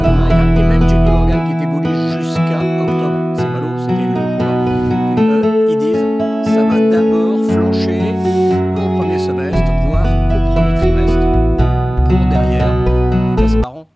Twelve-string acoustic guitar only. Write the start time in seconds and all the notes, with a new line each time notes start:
Already playing: E3 B3 G#4
0.04 E4
0.30 E3
0.56 B3
0.81 B3
1.06 G#4
1.32 E3
1.85 B3
2.10 E4
2.35 E3
2.60 F#4
2.88 B3
3.38 B2
3.89 F#3
4.15 D#4
4.40 B2
4.66 B4
4.90 F#3
5.17 A3
5.43 A3
5.94 C#4
6.20 E4
6.46 A3
6.71 B4
6.97 C#4
7.49 F#2
8.00 F#3
8.25 F#4
8.51 F#2
8.76 G#4
9.01 F#3
9.53 E3
10.04 B3
10.30 E4
10.56 E3
10.82 F#4
11.08 B3
11.59 B2
12.10 F#3
12.35 D#4
12.60 B2
12.86 B4
13.12 F#3
13.37 A3